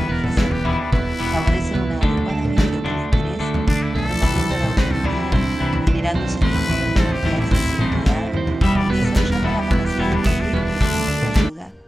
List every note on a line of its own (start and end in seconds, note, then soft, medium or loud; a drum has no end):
0.00 1.18 E3 medium
0.00 0.13 B4 medium
0.09 0.29 E1 medium
0.09 0.34 E3 medium
0.09 0.34 G3 medium
0.09 0.36 B3 medium
0.09 0.25 A#4 medium
0.24 0.40 A4 medium
0.24 mid tom medium
0.37 0.76 E1 medium
0.37 0.62 E3 medium
0.37 0.62 G3 medium
0.37 0.91 B3 medium
0.37 0.53 E4 medium
0.37 kick loud
0.37 snare medium
0.51 0.68 G4 medium
0.51 floor tom medium
0.64 0.90 E3 medium
0.64 0.91 G3 medium
0.64 0.91 B3 medium
0.64 1.45 E4 medium
0.64 0.81 E4 medium
0.64 floor tom medium
0.80 0.92 D4 medium
0.92 1.12 E1 medium
0.92 1.17 E3 medium
0.92 1.17 G3 medium
0.92 1.73 B3 medium
0.92 2.00 E4 medium
0.92 kick loud
0.92 floor tom medium
0.92 mid tom medium
1.19 1.39 E1 medium
1.19 1.45 E3 medium
1.19 2.02 E3 medium
1.19 1.45 G3 medium
1.19 1.46 B3 loud
1.34 floor tom medium
1.46 1.67 E1 medium
1.46 1.72 E3 medium
1.46 1.72 G3 medium
1.46 2.02 E4 medium
1.46 kick loud
1.46 floor tom medium
1.74 1.94 C2 medium
1.74 1.99 E3 medium
1.74 1.99 G3 medium
1.74 2.01 B3 medium
1.74 floor tom medium
2.01 2.22 D2 medium
2.01 2.27 D3 medium
2.01 2.55 A3 medium
2.01 2.28 A3 medium
2.01 2.28 D4 loud
2.01 kick loud
2.01 floor tom medium
2.17 floor tom medium
2.29 2.49 D2 medium
2.29 2.54 D3 medium
2.29 2.54 A3 medium
2.29 2.84 D4 medium
2.45 mid tom medium
2.57 2.77 D2 medium
2.57 2.82 D3 medium
2.57 3.11 A3 medium
2.57 2.82 A3 medium
2.57 kick loud
2.57 snare medium
2.73 floor tom medium
2.84 3.04 D2 medium
2.84 3.10 D3 medium
2.84 3.10 A3 medium
2.84 3.66 D4 medium
2.84 3.11 D4 loud
2.84 floor tom medium
3.11 3.32 D2 medium
3.11 3.37 D3 medium
3.11 3.37 A3 medium
3.11 3.39 A3 medium
3.11 kick loud
3.11 floor tom medium
3.11 mid tom medium
3.39 3.59 D2 medium
3.39 3.65 D3 medium
3.39 3.65 A3 medium
3.39 3.94 A3 medium
3.39 3.66 D4 medium
3.54 floor tom medium
3.67 3.87 D3 medium
3.67 4.22 D4 medium
3.67 3.84 D4 loud
3.67 kick loud
3.67 floor tom medium
3.83 3.95 E4 medium
3.95 4.14 B1 medium
3.95 4.19 D3 medium
3.95 4.22 A3 medium
3.95 4.20 A3 medium
3.95 4.76 A4 loud
3.95 floor tom medium
4.22 4.42 C2 medium
4.22 4.48 C3 medium
4.22 4.48 E3 medium
4.22 5.60 E3 medium
4.22 4.48 G3 medium
4.22 kick medium
4.22 floor tom medium
4.36 floor tom medium
4.49 4.69 C2 medium
4.49 4.74 C3 medium
4.49 4.74 E3 medium
4.49 4.77 C4 medium
4.63 mid tom medium
4.76 5.16 C2 medium
4.76 5.02 C3 medium
4.76 5.02 E3 medium
4.76 5.32 C4 medium
4.76 4.93 B4 medium
4.76 kick loud
4.76 snare medium
4.90 5.08 A4 medium
4.90 floor tom medium
5.04 5.30 C3 medium
5.04 5.30 E3 medium
5.04 5.31 G3 loud
5.04 5.87 D4 medium
5.04 5.32 E4 medium
5.04 floor tom medium
5.32 5.52 C2 medium
5.32 5.57 C3 medium
5.32 5.57 E3 medium
5.32 6.14 C4 medium
5.32 5.86 E4 medium
5.32 kick loud
5.32 floor tom medium
5.32 mid tom medium
5.59 5.80 C2 medium
5.59 5.85 C3 medium
5.59 5.86 E3 medium
5.59 8.62 E3 medium
5.59 5.86 G3 medium
5.73 floor tom medium
5.87 6.07 C2 medium
5.87 6.12 C3 medium
5.87 6.12 E3 medium
5.87 6.43 D4 medium
5.87 kick loud
5.87 floor tom medium
6.14 6.34 B1 medium
6.14 6.40 C3 medium
6.14 6.40 E3 medium
6.14 6.41 C4 medium
6.14 floor tom medium
6.41 6.61 A1 medium
6.41 6.67 A2 medium
6.41 6.68 E3 medium
6.41 6.68 A3 medium
6.41 6.97 C4 medium
6.41 7.00 B4 loud
6.41 kick medium
6.41 floor tom medium
6.55 floor tom medium
6.69 6.89 A1 medium
6.69 6.94 A2 medium
6.69 6.94 E3 medium
6.69 7.25 E4 medium
6.69 floor tom medium
6.82 mid tom medium
6.96 7.16 A1 medium
6.96 7.21 A2 medium
6.96 7.22 E3 medium
6.96 7.51 C4 medium
6.96 7.14 A4 medium
6.96 kick loud
6.96 snare medium
7.09 7.38 G4 medium
7.09 floor tom medium
7.23 7.43 A1 medium
7.23 7.50 A2 medium
7.23 7.51 E3 loud
7.23 7.51 A3 loud
7.23 8.07 E4 medium
7.23 floor tom medium
7.38 7.52 E4 medium
7.38 mid tom medium
7.51 7.71 A1 medium
7.51 7.77 A2 medium
7.51 7.77 E3 medium
7.51 7.80 C4 medium
7.51 8.06 E4 loud
7.51 kick loud
7.51 floor tom medium
7.51 mid tom medium
7.65 floor tom medium
7.78 7.98 A1 medium
7.78 8.05 A2 medium
7.78 8.06 E3 medium
7.78 8.06 A3 medium
7.78 8.35 C4 medium
7.78 mid tom medium
7.92 floor tom medium
8.06 8.26 A2 medium
8.06 8.32 E3 medium
8.06 8.62 E4 medium
8.06 kick loud
8.06 snare medium
8.33 8.53 D#2 medium
8.33 8.59 A2 medium
8.33 8.59 E3 medium
8.33 8.63 C4 medium
8.33 mid tom medium
8.47 floor tom medium
8.61 8.81 E1 medium
8.61 8.88 E3 medium
8.61 9.98 G3 medium
8.61 8.88 G3 medium
8.61 8.88 B3 medium
8.61 8.78 E5 medium
8.61 kick loud
8.61 floor tom medium
8.75 8.93 D5 medium
8.75 floor tom medium
8.88 9.08 E1 medium
8.88 9.14 E3 medium
8.88 9.14 G3 medium
8.88 9.16 B3 medium
8.88 9.06 B4 medium
9.02 9.19 A4 medium
9.02 mid tom medium
9.15 9.55 E1 medium
9.15 9.41 E3 medium
9.15 9.42 G3 medium
9.15 9.70 B3 medium
9.15 9.30 B4 medium
9.15 kick loud
9.15 snare medium
9.15 clap medium
9.30 9.47 A#4 medium
9.30 floor tom medium
9.43 9.70 E3 medium
9.43 9.70 G3 loud
9.43 9.70 B3 loud
9.43 10.25 E4 medium
9.43 9.60 A4 medium
9.43 floor tom medium
9.59 9.71 G4 medium
9.71 9.90 E1 medium
9.71 9.96 E3 medium
9.71 9.96 G3 medium
9.71 10.53 B3 medium
9.71 9.87 E4 medium
9.71 kick loud
9.71 clap medium
9.71 floor tom medium
9.71 mid tom medium
9.85 10.02 G4 medium
9.98 10.18 E1 medium
9.98 10.24 E3 medium
9.98 10.25 G3 medium
9.98 10.81 G3 medium
9.98 10.25 B3 medium
9.98 10.15 E4 medium
10.12 10.26 D4 medium
10.12 floor tom medium
10.25 10.45 E1 medium
10.25 10.51 E3 medium
10.25 10.51 G3 medium
10.25 10.42 B3 medium
10.25 10.81 E4 medium
10.25 kick loud
10.25 clap medium
10.25 floor tom medium
10.41 10.53 D4 medium
10.53 10.73 E1 medium
10.53 10.78 E3 medium
10.53 10.79 G3 medium
10.53 10.81 B3 medium
10.53 11.50 D4 loud
10.53 floor tom medium
10.81 11.00 D2 medium
10.81 11.07 D3 medium
10.81 11.35 A3 medium
10.81 11.07 A3 medium
10.81 11.07 D4 loud
10.81 kick medium
10.81 floor tom medium
10.94 floor tom medium
11.08 11.27 D2 medium
11.08 11.33 D3 medium
11.08 11.33 A3 medium
11.08 11.50 D4 medium
11.22 mid tom medium
11.35 11.50 D2 medium
11.35 11.50 D3 medium
11.35 11.50 A3 medium
11.35 kick loud
11.35 snare medium
11.35 clap loud